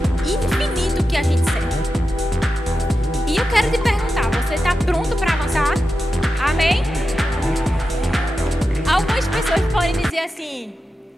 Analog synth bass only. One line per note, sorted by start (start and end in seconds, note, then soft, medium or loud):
0.18 0.26 E1 loud
0.28 0.48 E1 loud
0.76 0.96 E1 medium
1.23 1.43 E2 medium
1.71 1.91 E1 medium
2.08 2.17 E1 loud
2.19 2.39 E1 loud
2.66 2.86 E1 medium
3.14 3.34 E1 medium
3.61 3.81 E1 loud
3.99 4.07 E1 loud
4.09 4.29 E1 loud
4.57 4.77 E1 medium
5.04 5.24 E1 loud
5.52 5.72 E1 loud
5.89 5.98 E1 loud
6.00 6.20 E1 medium
6.47 6.67 E1 medium
6.95 7.15 E1 loud
7.42 7.62 E1 loud
7.80 7.88 E1 loud
7.90 8.10 E1 loud
8.38 8.58 E1 medium
8.85 9.05 E1 medium
9.33 9.53 D1 medium
9.70 9.79 E1 loud
9.80 10.00 E1 loud